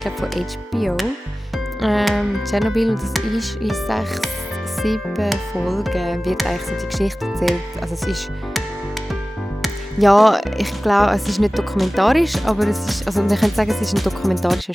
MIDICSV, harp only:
0, 0, Header, 1, 2, 480
1, 0, Start_track
1, 0, Key_signature, 0, "major"
1, 0, Tempo, 540541
1, 1364, Time_signature, 4, 2, 24, 8
1, 12979, End_track
2, 0, Start_track
2, 0, Title_t, "Harp"
2, 0, Program_c, 0, 46
2, 0, Note_on_c, 0, 69, 80
2, 0, Note_on_c, 0, 71, 93
2, 162, Note_off_c, 0, 71, 0
2, 166, Note_on_c, 0, 71, 88
2, 284, Note_off_c, 0, 71, 0
2, 287, Note_on_c, 0, 71, 80
2, 1365, Note_on_c, 0, 72, 97
2, 1418, Note_off_c, 0, 71, 0
2, 1843, Note_on_c, 0, 71, 88
2, 1877, Note_off_c, 0, 69, 0
2, 1896, Note_off_c, 0, 72, 0
2, 2082, Note_on_c, 0, 72, 92
2, 2135, Note_off_c, 0, 71, 0
2, 2321, Note_on_c, 0, 71, 106
2, 2375, Note_off_c, 0, 72, 0
2, 2803, Note_on_c, 0, 67, 87
2, 3284, Note_on_c, 0, 74, 104
2, 3768, Note_on_c, 0, 72, 97
2, 3821, Note_off_c, 0, 71, 0
2, 4003, Note_off_c, 0, 74, 0
2, 4006, Note_on_c, 0, 74, 96
2, 4241, Note_off_c, 0, 72, 0
2, 4245, Note_on_c, 0, 72, 105
2, 4725, Note_on_c, 0, 69, 91
2, 4893, Note_off_c, 0, 67, 0
2, 5203, Note_off_c, 0, 72, 0
2, 5206, Note_on_c, 0, 72, 99
2, 5646, Note_off_c, 0, 74, 0
2, 5683, Note_off_c, 0, 72, 0
2, 5686, Note_on_c, 0, 72, 89
2, 5921, Note_off_c, 0, 72, 0
2, 5924, Note_on_c, 0, 72, 91
2, 6401, Note_off_c, 0, 69, 0
2, 6405, Note_on_c, 0, 69, 78
2, 7124, Note_on_c, 0, 71, 108
2, 7177, Note_off_c, 0, 72, 0
2, 7600, Note_off_c, 0, 69, 0
2, 7603, Note_on_c, 0, 69, 86
2, 8082, Note_on_c, 0, 67, 86
2, 8943, Note_off_c, 0, 71, 0
2, 9553, Note_off_c, 0, 69, 0
2, 10172, Note_off_c, 0, 67, 0
2, 12979, End_track
0, 0, End_of_file